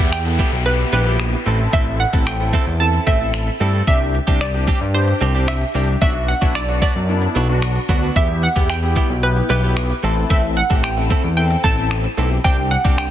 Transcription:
Already playing: downlifter
0.00 E2 G3 B3 E4 G4
0.12 G5, finger snap
0.25 B3 E4 A4, muted clean electric guitar stroke
0.39 G3 B3 E4 G4, kick
0.52 B1, muted clean electric guitar stroke
0.66 B3 E4 G4 B4, muted clean electric guitar stroke
0.79 muted clean electric guitar stroke
0.92 A#1 G3 B3 E4 G4 B4
1.06 G3 B3 E4 G4
1.20 finger snap
1.33 muted clean electric guitar stroke
1.46 A1 A3 C4 E4 A4
1.60 muted clean electric guitar stroke
1.73 A1 A3 C4 E4 A4 E5, kick
1.86 muted clean electric guitar stroke
2.00 F#5, muted clean electric guitar stroke
2.13 A1 A3 C4 E4 A4, kick
2.27 G5, finger snap
2.40 C4 E4 A4, muted clean electric guitar stroke
2.53 A3 C4 E4 A4, kick
2.67 E2, muted clean electric guitar stroke
2.80 C4 E4 A4 A5
2.93 muted clean electric guitar stroke
3.07 A1 A3 C4 E4 A4 E5, kick
3.20 C4 E4 A4, muted clean electric guitar stroke
3.34 finger snap, muted clean electric guitar stroke
3.47 muted clean electric guitar stroke
3.60 G2 A3 C4 E4 A4
3.74 A3 C4 E4 A4
3.87 C2 G3 C4 D4 G4 E5, kick
4.01 muted clean electric guitar stroke
4.14 muted clean electric guitar stroke
4.27 C2 G3 C4 D4 G4, kick
4.41 D5, finger snap, muted clean electric guitar stroke
4.54 C4 D4 G4, muted clean electric guitar stroke
4.67 G3 C4 D4 G4, kick
4.81 G2, muted clean electric guitar stroke
4.94 C4 D4 G4 C5, muted clean electric guitar stroke
5.08 muted clean electric guitar stroke
5.21 C2 G3 C4 D4 G4
5.34 G3 C4 D4 G4
5.48 E5, finger snap, muted clean electric guitar stroke
5.61 muted clean electric guitar stroke
5.75 C2 G3 C4 D4 G4
5.88 muted clean electric guitar stroke
6.01 B1 F#3 B3 D4 F#4 E5, kick
6.15 muted clean electric guitar stroke
6.28 F#5, muted clean electric guitar stroke
6.41 B1 F#3 B3 D4 E4 F#4, kick
6.55 D5, finger snap
6.68 B3 D4 F#4, muted clean electric guitar stroke
6.82 F#3 B3 D4 F#4 D5, kick
6.95 F#2, muted clean electric guitar stroke
7.08 B3 D4 E4
7.22 muted clean electric guitar stroke
7.35 B1 F#3 B3 D4 F#4
7.49 B3 D4 F#4, muted clean electric guitar stroke
7.62 finger snap, muted clean electric guitar stroke
7.76 muted clean electric guitar stroke
7.89 D2 F#3 B3 D4 F#4, kick
8.02 F#3 B3 D4 F#4
8.16 E2 G3 B3 E4 G4 E5, kick
8.29 muted clean electric guitar stroke
8.42 F#5, muted clean electric guitar stroke
8.56 E2 G3 B3 E4 G4, kick
8.70 G5, finger snap
8.83 B3 E4 G4, muted clean electric guitar stroke
8.96 G3 B3 E4 G4, kick
9.09 B1, muted clean electric guitar stroke
9.23 B3 E4 G4 B4, muted clean electric guitar stroke
9.36 muted clean electric guitar stroke
9.49 B1 G3 B3 E4 G4 B4
9.63 G3 B3 E4 G4
9.77 finger snap
9.90 muted clean electric guitar stroke
10.03 A1 A3 C4 E4 A4
10.17 muted clean electric guitar stroke
10.30 A1 A3 C4 E4 A4 E5, kick
10.43 muted clean electric guitar stroke
10.57 F#5, muted clean electric guitar stroke
10.70 A1 A3 C4 E4 G4 A4, kick
10.83 G5, finger snap
10.97 C4 E4 A4, muted clean electric guitar stroke
11.10 A3 C4 E4 A4, kick
11.24 E2, muted clean electric guitar stroke
11.37 C4 E4 A4 G5
11.51 muted clean electric guitar stroke
11.64 A1 A3 C4 E4 A4 A5, kick
11.77 C4 E4 A4, muted clean electric guitar stroke
11.91 finger snap, muted clean electric guitar stroke
12.04 muted clean electric guitar stroke
12.17 B1 A3 C4 E4 G4 A4
12.31 muted clean electric guitar stroke
12.44 C2 G3 C4 D4 G4 G5, kick
12.58 muted clean electric guitar stroke
12.71 F#5, muted clean electric guitar stroke
12.84 C2 G3 C4 D4 G4, kick
12.98 G5, finger snap, muted clean electric guitar stroke

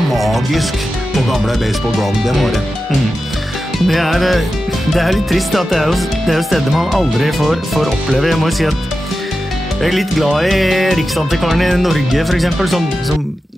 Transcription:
Already playing: G2 D3 G3 B3 D4 F#4 G4 A4
0.13 G1 G4 B4, muted overdriven electric guitar stroke, high tom
0.23 G1 A4
0.33 D2 B3 C5, muted overdriven electric guitar stroke, mid tom
0.44 snare
0.53 G1 G2 D3 G3 B3 D4 E5, floor tom
0.64 snare
0.74 G1 D3 G3 B3 D4 G4, kick, crash
0.94 F#4, muted overdriven electric guitar stroke, kick, ride
1.13 G1 D3 G3 B3 D4 B4, snare, ride
1.34 G2 D5, muted overdriven electric guitar stroke, kick, ride
1.54 B1 B4, muted overdriven electric guitar stroke, kick, ride
1.74 D3 G3 B3 D4 D5, kick, ride
1.94 G4, muted overdriven electric guitar stroke, snare, ride
2.13 G1 G4, muted overdriven electric guitar stroke, snare, ride
2.34 D3 G3 B3 D4 F#4, kick, ride
2.53 G2 D3 G3 B3 D4 D5, kick, ride
2.73 F#5, muted overdriven electric guitar stroke, ride
2.93 B1 D3 G3 B3 D4 D5, snare, ride
3.12 D2 B4, muted overdriven electric guitar stroke, snare, ride
3.32 G1 D5, muted overdriven electric guitar stroke, kick, ride
3.53 D3 G3 B3 D4 G4, ride
3.73 G1 B4, muted overdriven electric guitar stroke, snare, ride
3.83 G1
3.92 D2 C5, muted overdriven electric guitar stroke, ride
4.12 G1 D3 G3 B3 D4 E5, kick, snare, ride
4.32 A1 E3 A3 C4 E4 A4, kick, ride
4.52 G4, muted overdriven electric guitar stroke, kick, snare, ride
4.72 A1 E3 A3 C4 E4 C5, snare, ride
4.92 A2 E5, muted overdriven electric guitar stroke, kick, ride
5.12 C2 C5, muted overdriven electric guitar stroke, kick, ride
5.32 E3 A3 C4 E4 E5, kick, snare, ride
5.52 A4, muted overdriven electric guitar stroke, snare, ride
5.72 A1 A4, muted overdriven electric guitar stroke, snare, ride
5.92 E3 A3 C4 E4 G4, kick, ride
6.12 A2 E3 A3 C4 E4 E5, kick, ride
6.32 G5, muted overdriven electric guitar stroke, snare, ride
6.51 C2 E3 A3 C4 E4 E5, snare, ride
6.71 E2 C5, muted overdriven electric guitar stroke, ride
6.92 A1 E5, muted overdriven electric guitar stroke, kick, snare, ride
7.11 E3 A3 C4 E4 A4, snare, ride
7.32 A1 B4, muted overdriven electric guitar stroke, snare
7.42 A1, snare
7.50 E2 C5, muted overdriven electric guitar stroke
7.62 snare
7.71 A1 E3 A3 C4 E4 E5, snare
7.82 snare
7.91 G1 D3 G3 B3 D4 G4, kick, crash, ride
8.11 F#4, muted overdriven electric guitar stroke, kick, ride
8.31 G1 D3 G3 B3 D4 B4, snare, ride
8.51 G2 D5, muted overdriven electric guitar stroke, kick, snare, ride
8.71 B1 B4, muted overdriven electric guitar stroke, kick, snare, ride
8.91 D3 G3 B3 D4 D5, kick, snare, ride
9.11 G4, muted overdriven electric guitar stroke, snare, ride
9.31 G1 G4, muted overdriven electric guitar stroke, snare, ride
9.51 D3 G3 B3 D4 F#4, kick, snare, ride
9.71 G2 D3 G3 B3 D4 D5, kick, ride
9.91 F#5, muted overdriven electric guitar stroke, snare, ride
10.11 B1 D3 G3 B3 D4 D5, snare, ride
10.31 D2 B4, muted overdriven electric guitar stroke, ride
10.51 G1 D5, muted overdriven electric guitar stroke, kick, snare, ride
10.71 D3 G3 B3 D4 G4, snare, ride
10.91 G1 B4, muted overdriven electric guitar stroke, snare, ride
11.02 G1
11.10 D2 C5, muted overdriven electric guitar stroke, ride
11.30 G1 D3 G3 B3 D4 E5, kick, ride
11.50 A1 E3 A3 C4 E4 A4, kick, ride
11.71 G4, muted overdriven electric guitar stroke, kick, snare, ride
11.90 A1 E3 A3 C4 E4 C5, snare, ride
12.10 A2 E5, muted overdriven electric guitar stroke, kick, ride
12.31 C2 C5, muted overdriven electric guitar stroke, kick, ride
12.51 E3 A3 C4 E4 D5, kick, ride
12.71 G4, muted overdriven electric guitar stroke, snare, ride
12.91 A1 G4, muted overdriven electric guitar stroke, snare, ride
13.11 E3 A3 C4 E4 F#4, kick, ride

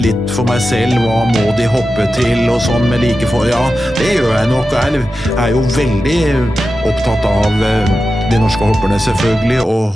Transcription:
0.00 D3 G3 D4 E4, kick, closed hi-hat
0.05 G1 E4 A4
0.09 B4
0.47 F#5, closed hi-hat
0.91 B1 G5, closed hi-hat
1.30 F#5, closed hi-hat
1.36 E5, snare
1.77 closed hi-hat
2.18 D#5, closed hi-hat
2.22 B1 E5, kick
2.62 D3 C4 E4, kick, closed hi-hat
2.66 C2 C5 D5
3.09 closed hi-hat
3.52 B1, closed hi-hat
3.57 C5
3.95 F#1, snare, closed hi-hat
4.01 D5
4.38 closed hi-hat
4.82 G#1, kick, closed hi-hat
5.25 A1 G3 A3 G4, kick, closed hi-hat
5.30 B4 D5
5.70 closed hi-hat
6.12 B1, closed hi-hat
6.56 E5, snare, closed hi-hat
6.99 closed hi-hat
7.43 G#1 F#5, kick, closed hi-hat
7.84 A2 A3, kick, closed hi-hat
7.88 A1 G4 B4
7.92 D5
8.31 A5, closed hi-hat
8.74 G1, kick, closed hi-hat
9.18 E1 E5, snare, closed hi-hat
9.60 closed hi-hat

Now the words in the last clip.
litt for meg selv. Hva må de hoppe til og sånn med like for Ja, det gjør jeg nok. Jeg er jo veldig opptatt av eh, de norske hopperne, selvfølgelig, og